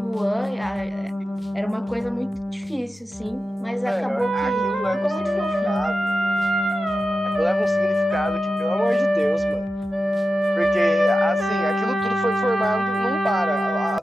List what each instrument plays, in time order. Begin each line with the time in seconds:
Already playing: duduk G3
3.02 duduk G3
4.20 cor anglais B4
4.74 cor anglais C5
4.93 cor anglais D5
5.11 cor anglais D#5
5.25 cor anglais D5
5.40 cor anglais D#5
5.54 cor anglais D5
5.67 cor anglais D#5
5.84 cor anglais F5
6.72 cor anglais E5
6.90 cor anglais D#5
7.36 cor anglais D5
8.11 cor anglais D#5
8.79 cor anglais D5
9.92 cor anglais D5
11.41 cor anglais G4